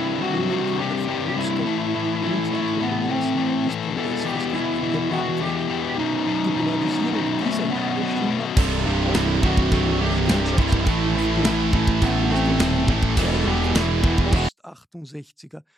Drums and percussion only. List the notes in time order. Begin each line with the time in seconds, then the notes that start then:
8.57 kick, crash, china
9.14 snare, china
9.43 kick
9.57 kick
9.71 kick, china
10.29 snare, china
10.58 kick
10.72 kick
10.86 kick, china
11.44 snare, china
11.73 kick
11.87 kick
12.02 kick, china
12.59 snare, china
12.88 kick
13.03 kick
13.17 kick, crash, china
13.75 snare, china
14.04 kick
14.18 kick
14.33 kick, china